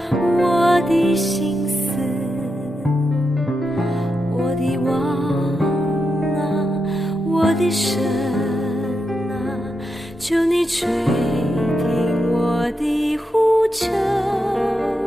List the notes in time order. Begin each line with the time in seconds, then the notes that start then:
0.11 C3 G3 A#3 D4 A#4
0.74 D4
1.03 G3
2.85 D3
3.48 C3
3.77 A#2 F3 F4 G#4
4.39 F4
4.67 C3
5.30 C#3
5.60 D#3 G3 C#4 D#4 G4
6.22 D#4
6.51 G3
7.42 G#2 G#3 C4 F4 G#4
8.05 F4
8.33 G#3
11.07 C#3 F3 B3 D#4 G#4
11.69 D#4
11.97 F3